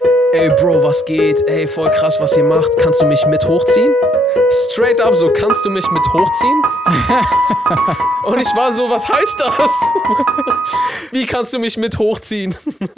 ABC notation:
X:1
M:4/4
L:1/16
Q:1/4=132
K:B
V:1 name="Felt piano"
B3 d c2 B2 z2 G6 | d3 c B2 A2 B2 d2 d2 B2 | B3 d c2 B2 z2 A2 B2 G2 | d'3 c' b2 a2 b2 d'2 d'2 b2 |
b3 d' c'2 b2 z2 g6 | d'3 c' b2 a2 b2 d'2 d'2 b2 |]